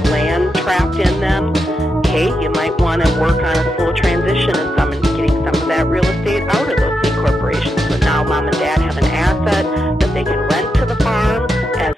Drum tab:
CC |x---------------|----------------|----------------|----------------|
HH |--x-x-xxx-x-x-x-|x-xxx-x-x-x-x-x-|x-xxx-xxx-x-x-x-|x-xxx-x-x-x-----|
SD |o---o--oo---o---|o---o---o---o---|o---o--oo---o---|o---o---o---oooo|
BD |o-----o-o-o-----|o-----o-o-o-----|o-----o-o-o-----|o-----o---o-----|

CC |----------------|----------------|
HH |x-x-x-x-x-x-x-x-|x-x-x-x-x-x-x-x-|
SD |o---o--oo---o---|o---o--oo---o---|
BD |o-----o-o-o-----|o-----o-o-o-----|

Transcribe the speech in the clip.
land trapped in them hey, you might want to work on a slow transition of some getting some of that real estate out of those C corporations. So now mom and dad have an asset that they can rent to the farm as